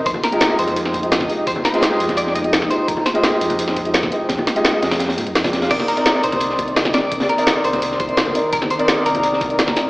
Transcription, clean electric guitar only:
X:1
M:4/4
L:1/8
Q:1/4=170
K:Cm
V:1 name="Clean electric guitar"
c B2 c3 e2 | c c3 d e2 c | B c6- c- | c z6 z |
d B2 c3 e d- | d B2 c2 c3 | B c2 B4- B |]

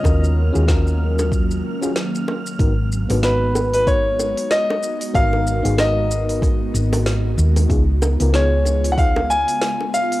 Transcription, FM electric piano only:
X:1
M:4/4
L:1/16
Q:"Swing 16ths" 1/4=94
K:G#dor
V:1 name="FM electric piano"
[CEFA]3 [CEFG] [CEFA]6- [CEFA] [CEFG] z4 | [B,DFA] z2 [B,DFB] [B,DFB]4 [B,DFA] z6 z | [B,DFA]3 [B,DFG] [B,DFA]12 | [B,DEG] z2 [B,DEA] [B,DEG]4 [B,DEG] z6 z |]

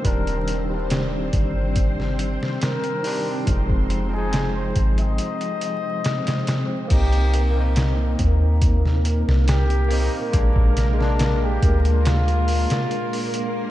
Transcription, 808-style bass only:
X:1
M:4/4
L:1/16
Q:1/4=70
K:Cm
V:1 name="808-style bass" clef=bass
E,,,6 G,,,4- G,,, z4 z | F,,,6 A,,,2 z8 | C,,6 E,,4- E,, C,,4 z | B,,,6 D,,4- D,, z4 z |]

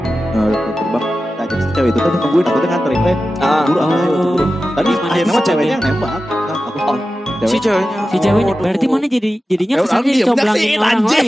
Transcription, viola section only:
X:1
M:3/4
L:1/16
Q:1/4=124
K:F#dor
V:1 name="Viola section"
E,4 E,2 A,2 C4 | F2 E2 D2 C2 B,4 | A,4 A,2 D2 C2 z2 | E2 D2 _D2 ^B,2 _B,4 |
F2 E2 D2 C2 G,4 | C2 B,2 A,2 G, F, D,4 |]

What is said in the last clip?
eh, ke gerbang. Nah, jadi si cewek itu tuh udah nungguin aku tuh nganterin weh. Ah, Buru atuh ayo tuh buru. Oh, Tadi mana akhirnya mah ceweknya yang nembak. Bisa aku suka si ceweknya. Si ceweknya Waduh. berarti mana jadi jadinya Ya, kesannya dicomblangin nyaksiin, orang anjing.